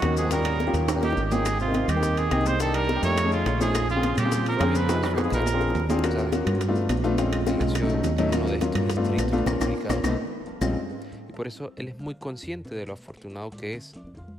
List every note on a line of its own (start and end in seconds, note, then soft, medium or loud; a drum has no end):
0.00 0.69 D#2 medium
0.00 0.14 D#3 medium
0.00 0.23 A#3 medium
0.00 0.23 C#4 medium
0.00 0.23 D#4 medium
0.00 0.14 F#4 loud
0.00 0.23 F#4 medium
0.00 high bongo medium
0.00 low bongo medium
0.00 high conga medium
0.00 high timbale medium
0.00 claves medium
0.00 maracas soft
0.17 0.31 F3 medium
0.17 0.31 G#4 medium
0.17 high conga medium
0.17 maracas medium
0.31 0.73 G3 medium
0.31 0.56 A#3 medium
0.31 0.56 C#4 medium
0.31 0.57 F4 medium
0.31 0.56 G4 medium
0.31 0.74 A#4 medium
0.31 high bongo medium
0.31 high timbale medium
0.31 maracas medium
0.45 high bongo soft
0.45 high conga soft
0.45 high timbale loud
0.45 claves medium
0.45 maracas soft
0.60 high bongo medium
0.60 high conga medium
0.60 maracas soft
0.67 0.87 A#3 medium
0.67 0.87 C#4 medium
0.67 0.87 F4 medium
0.67 0.87 G4 medium
0.74 1.14 D#2 medium
0.74 high conga soft
0.74 high timbale medium
0.74 maracas medium
0.88 high bongo medium
0.88 high conga soft
0.88 high timbale loud
0.88 claves medium
0.88 maracas medium
0.96 1.21 A#3 medium
0.96 1.21 C#4 medium
0.96 1.21 F4 medium
0.96 1.21 G4 medium
1.02 1.24 D#3 medium
1.02 1.25 G4 medium
1.02 high bongo medium
1.02 low timbale medium
1.02 maracas soft
1.12 low bongo medium
1.17 1.83 G#1 medium
1.17 high conga soft
1.17 low timbale medium
1.17 maracas soft
1.24 1.32 D#3 soft
1.24 1.34 G4 medium
1.31 1.60 D#3 medium
1.31 1.46 A#3 medium
1.31 1.46 C#4 medium
1.31 1.46 F4 medium
1.31 1.46 G4 medium
1.31 1.60 G#4 medium
1.31 low bongo medium
1.31 high conga medium
1.31 low timbale medium
1.31 maracas medium
1.45 high bongo medium
1.45 high conga soft
1.45 high timbale medium
1.45 claves medium
1.45 maracas medium
1.60 1.91 C3 medium
1.60 1.91 F4 medium
1.60 high conga soft
1.60 maracas soft
1.68 1.87 A#3 medium
1.68 1.87 C4 medium
1.68 1.88 D#4 medium
1.68 1.88 G4 medium
1.74 high bongo medium
1.74 high conga medium
1.74 high timbale medium
1.74 maracas soft
1.88 2.28 D#2 medium
1.88 2.17 D#3 medium
1.88 2.20 G4 medium
1.88 high conga soft
1.88 low conga medium
1.88 high timbale medium
1.88 claves medium
1.88 maracas medium
1.96 2.21 A#3 medium
1.96 2.21 C4 medium
1.96 2.21 D#4 medium
1.96 2.21 G4 medium
2.03 high bongo medium
2.03 high conga soft
2.03 maracas medium
2.17 2.47 D#3 medium
2.17 2.48 G#4 loud
2.17 high conga soft
2.17 high timbale medium
2.17 maracas soft
2.31 2.98 C2 medium
2.31 2.52 A#3 medium
2.31 2.52 C4 medium
2.31 2.52 D#4 medium
2.31 2.52 G4 medium
2.31 high bongo medium
2.31 low bongo medium
2.31 high conga medium
2.31 high timbale medium
2.31 claves medium
2.31 maracas soft
2.46 2.60 G#3 medium
2.46 2.60 C5 loud
2.46 high conga medium
2.46 maracas medium
2.60 2.76 D#3 medium
2.60 2.86 A#3 medium
2.60 2.86 D4 medium
2.60 2.86 D#4 medium
2.60 2.86 G4 medium
2.60 2.77 A4 loud
2.60 high bongo medium
2.60 high conga soft
2.60 high timbale medium
2.60 maracas medium
2.74 3.03 G3 medium
2.74 3.03 A#4 loud
2.74 high bongo soft
2.74 high conga soft
2.74 high timbale loud
2.74 claves medium
2.74 maracas soft
2.89 high bongo medium
2.89 high conga medium
2.89 maracas soft
2.96 3.16 A#3 medium
2.96 3.16 D4 medium
2.96 3.16 D#4 medium
2.96 3.16 G4 medium
3.03 3.43 F2 medium
3.03 3.30 A3 medium
3.03 3.30 C#5 loud
3.03 high conga soft
3.03 high timbale medium
3.03 maracas medium
3.17 high bongo medium
3.17 high conga soft
3.17 high timbale loud
3.17 claves medium
3.17 maracas medium
3.25 3.50 A3 medium
3.25 3.50 C#4 medium
3.25 3.50 D#4 medium
3.25 3.50 G#4 medium
3.32 3.59 C#3 medium
3.32 3.59 F4 medium
3.32 high bongo soft
3.32 high conga soft
3.32 maracas soft
3.46 4.12 A#1 medium
3.46 high bongo medium
3.46 low bongo medium
3.46 high conga soft
3.46 high timbale medium
3.46 maracas soft
3.60 3.87 F3 medium
3.60 3.75 A3 medium
3.60 3.75 C#4 medium
3.60 3.75 D#4 medium
3.60 3.75 G#4 medium
3.60 3.88 G#4 medium
3.60 high bongo soft
3.60 high conga medium
3.60 maracas medium
3.75 high bongo medium
3.75 high conga soft
3.75 high timbale medium
3.75 claves medium
3.75 maracas medium
3.89 4.16 C#3 medium
3.89 4.17 F4 loud
3.89 high conga soft
3.89 maracas soft
3.96 4.16 C4 medium
3.96 4.16 C#4 medium
3.96 4.16 F4 medium
3.96 4.16 G#4 medium
4.03 high bongo medium
4.03 high conga loud
4.03 high timbale medium
4.03 maracas soft
4.17 4.57 A#2 medium
4.17 4.45 C#3 medium
4.17 4.45 G4 medium
4.17 high conga soft
4.17 low conga medium
4.17 high timbale medium
4.17 claves medium
4.17 maracas medium
4.25 4.50 C4 medium
4.25 4.50 C#4 medium
4.25 4.50 F4 medium
4.25 4.50 G#4 medium
4.32 high bongo medium
4.32 high conga soft
4.32 low conga medium
4.32 maracas medium
4.46 4.75 F3 medium
4.46 4.78 A#4 medium
4.46 high conga soft
4.46 high timbale medium
4.46 maracas soft
4.60 5.27 F2 medium
4.60 4.81 C4 medium
4.60 4.81 C#4 medium
4.60 4.81 F4 medium
4.60 4.81 G#4 medium
4.60 high bongo medium
4.60 low bongo medium
4.60 high conga medium
4.60 high timbale medium
4.60 low timbale medium
4.60 claves medium
4.60 maracas soft
4.75 5.04 F3 medium
4.75 5.04 B4 loud
4.75 high conga medium
4.75 maracas medium
4.89 5.14 B3 medium
4.89 5.14 D#4 medium
4.89 5.14 F4 medium
4.89 5.14 G#4 medium
4.89 high bongo medium
4.89 high conga soft
4.89 high timbale medium
4.89 maracas medium
5.03 5.15 F#3 medium
5.03 5.16 B4 medium
5.03 high bongo soft
5.03 high conga soft
5.03 high timbale loud
5.03 claves medium
5.03 maracas soft
5.14 5.19 D#3 soft
5.14 5.32 F3 medium
5.14 5.21 G4 medium
5.14 high bongo medium
5.14 high timbale medium
5.18 5.33 G#4 medium
5.18 high conga medium
5.18 maracas soft
5.25 5.45 B3 medium
5.25 5.45 D#4 medium
5.25 5.45 F4 medium
5.25 5.45 G#4 medium
5.32 5.72 A#1 medium
5.32 5.86 F3 medium
5.32 5.86 A#4 medium
5.32 high bongo medium
5.32 high conga soft
5.32 maracas medium
5.42 high bongo medium
5.46 high conga soft
5.46 low timbale medium
5.46 claves medium
5.46 maracas medium
5.54 5.79 C4 medium
5.54 5.79 D4 medium
5.54 5.79 F4 medium
5.54 5.79 G#4 medium
5.61 high bongo medium
5.61 high conga soft
5.61 maracas soft
5.70 low bongo medium
5.75 6.41 D#2 medium
5.75 low timbale medium
5.75 maracas soft
5.80 low bongo medium
5.89 6.04 C4 medium
5.89 6.04 D4 medium
5.89 6.02 F4 medium
5.89 6.04 G#4 medium
5.89 high conga medium
5.89 low timbale medium
5.89 maracas medium
5.99 low bongo medium
6.03 6.24 A#3 medium
6.03 6.24 C#4 medium
6.03 6.24 F4 medium
6.03 6.24 F#4 medium
6.03 high bongo medium
6.03 high conga soft
6.03 high timbale medium
6.03 claves medium
6.03 maracas medium
6.18 high bongo soft
6.18 high conga soft
6.18 maracas soft
6.32 6.58 A#3 medium
6.32 6.58 C#4 medium
6.32 6.58 F4 medium
6.32 6.58 F#4 medium
6.32 high bongo medium
6.32 high conga medium
6.32 high timbale medium
6.32 low timbale medium
6.32 maracas medium
6.46 6.86 G2 medium
6.46 high bongo soft
6.46 high conga soft
6.46 low conga medium
6.46 high timbale medium
6.46 claves medium
6.46 maracas soft
6.61 high bongo medium
6.61 high conga soft
6.61 high timbale medium
6.61 maracas medium
6.68 6.93 A3 medium
6.68 6.93 B3 medium
6.68 6.93 D4 medium
6.68 6.93 F4 loud
6.75 maracas soft
6.89 7.55 A#1 medium
6.89 high bongo soft
6.89 low bongo medium
6.89 high conga medium
6.89 high timbale medium
6.89 low timbale medium
6.89 claves medium
6.89 maracas medium
7.04 7.14 A3 medium
7.04 7.14 B3 medium
7.04 7.14 D4 medium
7.04 7.14 F4 loud
7.04 high bongo soft
7.04 high conga medium
7.04 maracas soft
7.18 7.38 G#3 medium
7.18 7.38 C4 medium
7.18 7.38 C#4 medium
7.18 7.38 F4 loud
7.18 high bongo medium
7.18 high timbale medium
7.18 maracas medium
7.32 high bongo soft
7.32 high timbale medium
7.32 claves medium
7.32 maracas soft
7.47 7.72 G#3 medium
7.47 7.72 C4 medium
7.47 7.72 C#4 medium
7.47 7.72 F4 medium
7.47 high bongo medium
7.47 high conga medium
7.47 low timbale medium
7.47 maracas medium
7.61 8.01 B1 medium
7.61 high bongo soft
7.61 high conga soft
7.61 high timbale medium
7.61 maracas soft
7.75 high bongo medium
7.75 high conga soft
7.75 high timbale loud
7.75 claves medium
7.75 maracas medium
7.82 8.07 F#3 medium
7.82 8.07 A3 medium
7.82 8.08 C#4 medium
7.82 8.08 D#4 medium
7.89 high conga soft
7.89 maracas soft
8.04 8.70 D#2 medium
8.04 high bongo soft
8.04 low bongo medium
8.04 high conga medium
8.04 high timbale medium
8.04 low timbale medium
8.04 maracas medium
8.18 8.28 F#3 loud
8.18 8.29 A3 medium
8.18 8.28 C#4 medium
8.18 8.28 D#4 loud
8.18 high bongo soft
8.18 high conga medium
8.18 high timbale medium
8.18 maracas soft
8.32 8.53 F#3 medium
8.32 8.53 A#3 medium
8.32 8.53 C#4 medium
8.32 8.53 F4 medium
8.32 high bongo medium
8.32 high timbale medium
8.32 claves medium
8.32 maracas medium
8.47 high bongo soft
8.47 high conga soft
8.47 maracas soft
8.61 8.86 F#3 medium
8.61 8.86 A#3 medium
8.61 8.86 C#4 medium
8.61 8.87 F4 medium
8.61 high bongo medium
8.61 high conga medium
8.61 high timbale medium
8.61 low timbale medium
8.61 maracas medium
8.75 9.15 G2 medium
8.75 high bongo soft
8.75 high conga soft
8.75 low conga medium
8.75 high timbale medium
8.75 claves medium
8.75 maracas soft
8.89 high bongo medium
8.89 high conga soft
8.89 low conga medium
8.89 high timbale medium
8.89 maracas medium
8.97 9.22 A3 medium
8.97 9.22 B3 medium
8.97 9.22 D4 medium
8.97 9.22 F4 medium
9.04 high conga soft
9.04 maracas soft
9.18 9.45 A#1 medium
9.18 high bongo soft
9.18 low bongo medium
9.18 high conga medium
9.18 high timbale medium
9.18 low timbale medium
9.18 claves medium
9.18 maracas medium
9.32 9.43 A3 medium
9.32 9.43 B3 medium
9.32 9.43 D4 medium
9.32 9.43 F4 loud
9.32 high bongo soft
9.32 high conga medium
9.32 maracas soft
9.46 9.57 A#1 medium
9.46 9.56 A#3 medium
9.46 9.56 C#4 medium
9.46 9.56 F4 medium
9.46 low bongo loud
9.46 high conga medium
9.46 high timbale medium
9.46 claves medium
9.46 maracas medium
9.60 9.72 A#1 medium
9.60 9.71 A#3 medium
9.60 9.71 C#4 medium
9.60 9.71 F4 medium
9.60 low bongo medium
9.60 high conga loud
9.60 high timbale loud
9.60 claves medium
9.60 maracas medium
9.89 10.00 A#1 medium
9.89 9.99 A#3 loud
9.89 9.99 C#4 medium
9.89 9.99 F4 medium
9.89 low bongo medium
9.89 high conga medium
9.89 high timbale loud
9.89 claves medium
9.89 maracas medium
10.03 10.14 B1 medium
10.03 10.13 A3 medium
10.03 10.13 B3 medium
10.03 10.13 D#4 medium
10.03 low bongo loud
10.03 high conga medium
10.03 high timbale loud
10.03 claves loud
10.03 maracas medium
10.61 10.75 A#1 medium
10.61 10.75 G#3 medium
10.61 10.75 C4 medium
10.61 10.75 C#4 medium
10.61 10.75 F4 medium
10.61 low bongo loud
10.61 low conga medium
10.61 low timbale medium
10.61 claves medium
10.61 maracas medium